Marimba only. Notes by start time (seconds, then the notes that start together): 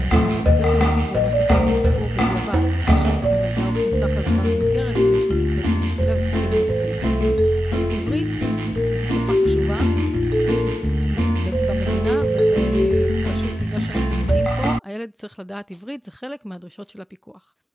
0.46 D#5
0.62 A#4
1.15 D#5
1.33 D5
1.51 C5
1.68 A#4
3.24 D5
3.75 A#4
3.93 C5
4.44 A#4
4.61 A#4
4.95 G4
5.31 F4
5.98 C5
6.52 A4
6.69 C5
7.21 A4
7.38 A4
7.73 F4
8.07 D#4
8.76 A#4
9.28 G4
9.46 F4
9.80 F4
9.97 D#4
10.14 F4
10.32 A4
10.49 A#4
11.52 C5
12.04 A4
12.22 C5
12.39 A4
12.73 G4
12.91 A4
14.29 D5